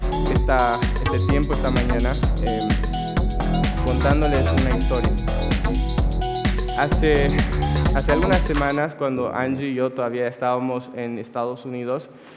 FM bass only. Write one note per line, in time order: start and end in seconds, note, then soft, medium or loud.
1.06 1.28 F#2 loud
1.29 1.51 E1 loud
1.89 2.21 G#1 loud
3.17 3.39 E1 loud
4.71 5.03 G#1 medium
5.04 5.26 E1 loud
5.64 5.96 G#1 loud
6.92 7.14 E1 loud
7.85 8.07 E1 loud
8.09 8.20 G#1 loud
8.22 8.67 G#1 loud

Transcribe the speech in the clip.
este tiempo, esta mañana, em, contándoles una historia. Hace, hace algunas semanas, cuando Angie y yo todavía estábamos en Estados Unidos,